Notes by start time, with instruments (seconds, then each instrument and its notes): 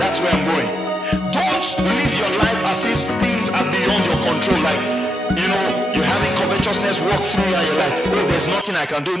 Already playing: grand piano F#3 C#4 E4 G#4 A#4, string section E4 G#4 F#5 A#5
0.06 analog synth lead E5, muted clean electric guitar stroke, shaker
0.21 shaker
0.32 grand piano F#3 C#4 E4 G#4 A#4, clean electric guitar E4 F#4 G#4 A#4, analog synth lead D#5, high conga
0.47 grand piano F#3 C#4 E4 G#4 A#4, shaker
0.59 shaker
0.74 shaker
0.87 analog synth lead D#5
0.99 shaker
1.11 string section D#4 C#5, high conga, shaker
1.27 shaker
1.38 muted clean electric guitar stroke
1.52 clean electric guitar D#4 F#4 C#5, shaker
1.65 shaker
1.78 clean electric guitar D#4 F#4 C#5, high conga, shaker
1.89 grand piano C#4 D#4 F#4 A#4
2.05 low conga, shaker
2.16 muted clean electric guitar stroke, shaker
2.31 shaker
2.42 clean electric guitar D#4 F#4 C#5, high conga, low conga
2.56 shaker
2.68 shaker
2.83 grand piano C#4 D#4 F#4 A#4, shaker
2.94 low conga
3.08 grand piano G#2 B3 D#4 F#4, shaker
3.21 string section B3 G#4 F#5 A#5, analog synth lead C#5, high conga, shaker
3.35 shaker
3.46 muted clean electric guitar stroke
3.60 clean electric guitar B3 F#4 G#4 A#4, shaker
3.72 analog synth lead B4, shaker
3.86 clean electric guitar B3 F#4 G#4 C#5, high conga, shaker
3.98 grand piano G#2 B3 D#4 F#4 A#4, analog synth lead C#5
4.13 low conga, shaker
4.24 analog synth lead D#5, muted clean electric guitar stroke, shaker
4.39 shaker
4.50 grand piano G#2 B3 D#4 F#4 A#4, clean electric guitar B3 F#4 G#4 A#4, analog synth lead C#5, high conga
4.65 grand piano G#2 B3 D#4 F#4 A#4, shaker
4.77 analog synth lead D#5, shaker
4.92 shaker
5.18 shaker
5.29 analog synth lead F#5, high conga, shaker
5.43 shaker
5.54 analog synth lead D#5, muted clean electric guitar stroke
5.69 clean electric guitar B3 F#4 G#4 B4, shaker
5.81 shaker
5.95 clean electric guitar B3 F#4 G#4 A#4, high conga, shaker
6.07 grand piano G#2 B3 D#4 F#4 A#5, analog synth lead C#5
6.21 low conga, shaker
6.33 muted clean electric guitar stroke, shaker
6.47 shaker
6.59 grand piano G#2 B3 D#4 F#4 A#4, clean electric guitar B3 F#4 G#4 A#4, high conga, low conga
6.74 grand piano G#2 B3 D#4 F#4 A#4, shaker
6.85 shaker
7.00 shaker
7.12 low conga
7.25 shaker
7.37 string section E4 A#4, analog synth lead C#5, high conga, shaker
7.52 shaker
7.63 muted clean electric guitar stroke
7.78 clean electric guitar E4 F#4 G#4 C#5, shaker
7.90 analog synth lead B4, shaker
8.04 clean electric guitar E4 F#4 G#4 A#4, high conga, shaker
8.16 grand piano F#3 C#4 E4 G#4 A#4, analog synth lead C#5
8.30 low conga, shaker
8.41 analog synth lead D#5, muted clean electric guitar stroke, shaker
8.57 shaker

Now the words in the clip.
That's where I'm going. Don't live your life as if things are beyond your control. Like, you know, you're having covetousness walk through you like, oh, there's nothing I can do.